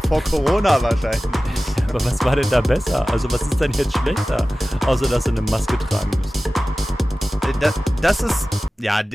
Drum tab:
HH |xxoxxxoxxxoxxxox|xxoxxxoxxxoxxxox|xxoxxxoxxxoxxxox|xxoxxxoxxxoxxxox|
CP |----x-x-----x---|----x-------x---|----x-x-----x---|----x-------x---|
SD |r-----r----r----|----r-----r----r|-----r----r-----|r----r-----r----|
BD |o---o---o---o---|o---o---o---o---|o---o---o---o---|o---o---o---o---|

HH |xxoxxxoxxxoxxxox|
CP |----x-x-----x---|
SD |r-----r----r----|
BD |o---o---o---o---|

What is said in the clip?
vor Corona wahrscheinlich. Ja, aber was war denn da besser? Also was ist denn jetzt schlechter, außer dass sie eine Maske tragen müssen? Äh, das, das ist ja,